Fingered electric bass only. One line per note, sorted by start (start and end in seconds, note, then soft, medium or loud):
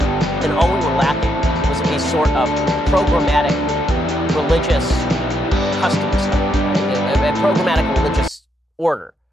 0.01 0.53 G1 medium
0.61 1.14 A1 loud
1.23 1.32 A1 medium
1.43 1.61 E2 medium
1.64 2.16 E2 medium
2.25 2.77 D2 loud
2.87 3.04 D2 medium
3.07 3.24 D2 loud
3.28 3.79 D2 medium
3.88 4.40 E2 loud
4.49 4.58 E2 medium
4.70 4.87 B1 medium
4.90 5.42 B1 medium
5.52 6.03 G2 loud
6.13 6.30 G2 loud
6.33 6.50 G2 loud
6.54 7.05 G2 medium
7.15 7.66 A2 medium
7.76 7.84 A2 medium
7.96 8.13 E2 medium
8.16 8.28 E2 medium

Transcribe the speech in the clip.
And all we were lacking was a sort of programmatic religious custom stuff, uh, a, programmatic religious order,